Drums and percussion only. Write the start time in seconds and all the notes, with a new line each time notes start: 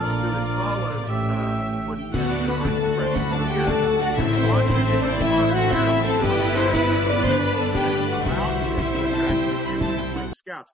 2.14 concert bass drum, snare, crash
2.48 snare
2.65 concert bass drum, snare
3.16 concert bass drum, snare
3.68 concert bass drum, snare
4.19 concert bass drum, snare
4.53 snare
4.70 concert bass drum, snare
4.87 snare
5.04 snare
5.21 concert bass drum, snare
5.72 concert bass drum, snare
6.06 snare
6.23 concert bass drum, snare
6.56 snare
6.73 concert bass drum, snare
7.24 concert bass drum, snare
7.75 concert bass drum, snare
8.26 concert bass drum, snare
8.61 snare
8.78 concert bass drum, snare
8.95 snare
9.12 snare
9.29 concert bass drum, snare
9.81 concert bass drum, snare
10.16 snare